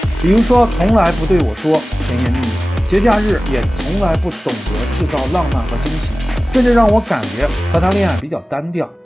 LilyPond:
<<
  \new Staff \with { instrumentName = "Detuned saw bass" } { \clef bass \time 4/4 \key c \phrygian \tempo 4 = 175 f,,1 | r4. g,,8 f,2 | f,,1 | r4. g,,8 c,2 |
f,,1 | r4. g,,8 f,2 | }
  \new DrumStaff \with { instrumentName = "Drums" } \drummode { \time 4/4 <cymc hh bd cymr>16 hh16 <hh cymr>8 <hh cymr sn>8 <hho bd cymr sn>8 <hh cymr>16 sn16 <hh bd cymr>8 <hh cymr sn>16 sn16 <hho cymr>8 | <hh bd cymr>16 hh16 <hh hho sn>8 <hh cymr sn>8 <hho cymr>16 sn16 <hh cymr>16 sn16 <hh bd cymr>16 sn16 <hh cymr sn>16 sn16 <hho cymr sn>8 | <hh bd cymr>16 hh16 <hh cymr>8 <hh cymr sn>8 <hho bd cymr sn>8 <hh cymr>16 sn16 <hh bd cymr>8 <hh cymr sn>16 sn16 <hho cymr>8 | <hh bd cymr>16 hh16 <hh hho sn>16 hh16 <hh cymr sn>8 <hho cymr>16 sn16 <hh cymr>16 sn16 <hh bd cymr>16 sn16 <hh cymr sn>16 <bd sn>16 <hho cymr sn>8 |
<hh bd cymr>16 hh16 <hh cymr>8 <hh cymr sn>8 <hho bd cymr sn>8 <hh cymr>16 sn16 <hh bd cymr>8 <hh cymr sn>16 sn16 <hho cymr>8 | <hh bd cymr>16 hh16 <hh hho sn>8 <hh cymr sn>8 <hho cymr>16 sn16 <hh cymr>8 <hh bd cymr>16 sn16 <hh cymr sn>16 sn16 <hho cymr sn>16 sn16 | }
>>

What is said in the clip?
比如说，从来不对我说甜言蜜语，节假日也从来不懂得制造浪漫和惊喜。这就让我感觉和他恋爱比较单调。